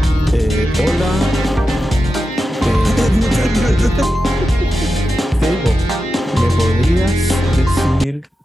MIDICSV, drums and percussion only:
0, 0, Header, 1, 2, 480
1, 0, Start_track
1, 0, Tempo, 468750
1, 38, Time_signature, 4, 2, 24, 8
1, 8234, End_track
2, 0, Start_track
2, 0, Title_t, "Drums"
2, 33, Note_on_c, 9, 36, 118
2, 34, Note_on_c, 9, 42, 89
2, 135, Note_off_c, 9, 36, 0
2, 137, Note_off_c, 9, 42, 0
2, 274, Note_on_c, 9, 42, 77
2, 282, Note_on_c, 9, 36, 103
2, 377, Note_off_c, 9, 42, 0
2, 384, Note_off_c, 9, 36, 0
2, 403, Note_on_c, 9, 42, 41
2, 506, Note_off_c, 9, 42, 0
2, 513, Note_on_c, 9, 42, 58
2, 615, Note_off_c, 9, 42, 0
2, 761, Note_on_c, 9, 42, 85
2, 863, Note_off_c, 9, 42, 0
2, 890, Note_on_c, 9, 42, 85
2, 894, Note_on_c, 9, 38, 111
2, 993, Note_off_c, 9, 42, 0
2, 996, Note_off_c, 9, 38, 0
2, 1001, Note_on_c, 9, 46, 79
2, 1104, Note_off_c, 9, 46, 0
2, 1239, Note_on_c, 9, 42, 80
2, 1240, Note_on_c, 9, 38, 111
2, 1341, Note_off_c, 9, 42, 0
2, 1342, Note_off_c, 9, 38, 0
2, 1363, Note_on_c, 9, 38, 100
2, 1368, Note_on_c, 9, 42, 76
2, 1466, Note_off_c, 9, 38, 0
2, 1470, Note_off_c, 9, 42, 0
2, 1479, Note_on_c, 9, 42, 73
2, 1481, Note_on_c, 9, 38, 104
2, 1582, Note_off_c, 9, 42, 0
2, 1584, Note_off_c, 9, 38, 0
2, 1609, Note_on_c, 9, 36, 95
2, 1712, Note_off_c, 9, 36, 0
2, 1721, Note_on_c, 9, 38, 97
2, 1721, Note_on_c, 9, 42, 72
2, 1823, Note_off_c, 9, 42, 0
2, 1824, Note_off_c, 9, 38, 0
2, 1854, Note_on_c, 9, 38, 42
2, 1956, Note_off_c, 9, 38, 0
2, 1958, Note_on_c, 9, 42, 89
2, 1961, Note_on_c, 9, 36, 114
2, 2060, Note_off_c, 9, 42, 0
2, 2063, Note_off_c, 9, 36, 0
2, 2091, Note_on_c, 9, 42, 45
2, 2193, Note_off_c, 9, 42, 0
2, 2193, Note_on_c, 9, 42, 73
2, 2295, Note_off_c, 9, 42, 0
2, 2435, Note_on_c, 9, 42, 80
2, 2436, Note_on_c, 9, 38, 114
2, 2537, Note_off_c, 9, 42, 0
2, 2538, Note_off_c, 9, 38, 0
2, 2579, Note_on_c, 9, 38, 46
2, 2677, Note_off_c, 9, 38, 0
2, 2677, Note_on_c, 9, 38, 106
2, 2684, Note_on_c, 9, 42, 76
2, 2779, Note_off_c, 9, 38, 0
2, 2786, Note_off_c, 9, 42, 0
2, 2814, Note_on_c, 9, 36, 80
2, 2916, Note_off_c, 9, 36, 0
2, 2917, Note_on_c, 9, 42, 70
2, 2920, Note_on_c, 9, 38, 39
2, 3019, Note_off_c, 9, 42, 0
2, 3022, Note_off_c, 9, 38, 0
2, 3042, Note_on_c, 9, 42, 80
2, 3047, Note_on_c, 9, 38, 105
2, 3144, Note_off_c, 9, 42, 0
2, 3149, Note_off_c, 9, 38, 0
2, 3154, Note_on_c, 9, 36, 81
2, 3257, Note_off_c, 9, 36, 0
2, 3287, Note_on_c, 9, 42, 53
2, 3288, Note_on_c, 9, 38, 36
2, 3389, Note_off_c, 9, 42, 0
2, 3390, Note_off_c, 9, 38, 0
2, 3392, Note_on_c, 9, 38, 107
2, 3393, Note_on_c, 9, 42, 86
2, 3495, Note_off_c, 9, 38, 0
2, 3495, Note_off_c, 9, 42, 0
2, 3631, Note_on_c, 9, 42, 66
2, 3634, Note_on_c, 9, 38, 32
2, 3734, Note_off_c, 9, 42, 0
2, 3737, Note_off_c, 9, 38, 0
2, 3773, Note_on_c, 9, 36, 94
2, 3868, Note_off_c, 9, 36, 0
2, 3868, Note_on_c, 9, 36, 97
2, 3878, Note_on_c, 9, 42, 79
2, 3971, Note_off_c, 9, 36, 0
2, 3981, Note_off_c, 9, 42, 0
2, 4122, Note_on_c, 9, 42, 65
2, 4225, Note_off_c, 9, 42, 0
2, 4349, Note_on_c, 9, 38, 120
2, 4354, Note_on_c, 9, 42, 80
2, 4451, Note_off_c, 9, 38, 0
2, 4456, Note_off_c, 9, 42, 0
2, 4592, Note_on_c, 9, 36, 93
2, 4597, Note_on_c, 9, 42, 62
2, 4695, Note_off_c, 9, 36, 0
2, 4699, Note_off_c, 9, 42, 0
2, 4825, Note_on_c, 9, 46, 81
2, 4928, Note_off_c, 9, 46, 0
2, 5079, Note_on_c, 9, 42, 75
2, 5182, Note_off_c, 9, 42, 0
2, 5212, Note_on_c, 9, 42, 39
2, 5310, Note_off_c, 9, 42, 0
2, 5310, Note_on_c, 9, 38, 106
2, 5310, Note_on_c, 9, 42, 90
2, 5413, Note_off_c, 9, 38, 0
2, 5413, Note_off_c, 9, 42, 0
2, 5448, Note_on_c, 9, 36, 108
2, 5550, Note_off_c, 9, 36, 0
2, 5560, Note_on_c, 9, 38, 43
2, 5560, Note_on_c, 9, 42, 66
2, 5662, Note_off_c, 9, 38, 0
2, 5662, Note_off_c, 9, 42, 0
2, 5794, Note_on_c, 9, 36, 115
2, 5795, Note_on_c, 9, 42, 88
2, 5896, Note_off_c, 9, 36, 0
2, 5898, Note_off_c, 9, 42, 0
2, 5928, Note_on_c, 9, 42, 44
2, 6030, Note_off_c, 9, 42, 0
2, 6036, Note_on_c, 9, 42, 74
2, 6138, Note_off_c, 9, 42, 0
2, 6286, Note_on_c, 9, 42, 84
2, 6289, Note_on_c, 9, 38, 105
2, 6388, Note_off_c, 9, 42, 0
2, 6392, Note_off_c, 9, 38, 0
2, 6419, Note_on_c, 9, 38, 43
2, 6518, Note_on_c, 9, 42, 75
2, 6522, Note_off_c, 9, 38, 0
2, 6620, Note_off_c, 9, 42, 0
2, 6654, Note_on_c, 9, 42, 47
2, 6754, Note_off_c, 9, 42, 0
2, 6754, Note_on_c, 9, 42, 83
2, 6857, Note_off_c, 9, 42, 0
2, 6997, Note_on_c, 9, 42, 72
2, 7001, Note_on_c, 9, 36, 93
2, 7099, Note_off_c, 9, 42, 0
2, 7103, Note_off_c, 9, 36, 0
2, 7132, Note_on_c, 9, 42, 39
2, 7235, Note_off_c, 9, 42, 0
2, 7244, Note_on_c, 9, 42, 54
2, 7346, Note_off_c, 9, 42, 0
2, 7473, Note_on_c, 9, 42, 75
2, 7479, Note_on_c, 9, 38, 94
2, 7575, Note_off_c, 9, 42, 0
2, 7582, Note_off_c, 9, 38, 0
2, 7602, Note_on_c, 9, 38, 40
2, 7704, Note_off_c, 9, 38, 0
2, 7712, Note_on_c, 9, 42, 84
2, 7713, Note_on_c, 9, 36, 111
2, 7814, Note_off_c, 9, 42, 0
2, 7816, Note_off_c, 9, 36, 0
2, 7957, Note_on_c, 9, 38, 113
2, 7958, Note_on_c, 9, 42, 77
2, 8060, Note_off_c, 9, 38, 0
2, 8060, Note_off_c, 9, 42, 0
2, 8194, Note_on_c, 9, 42, 91
2, 8203, Note_on_c, 9, 38, 101
2, 8234, Note_off_c, 9, 38, 0
2, 8234, Note_off_c, 9, 42, 0
2, 8234, End_track
0, 0, End_of_file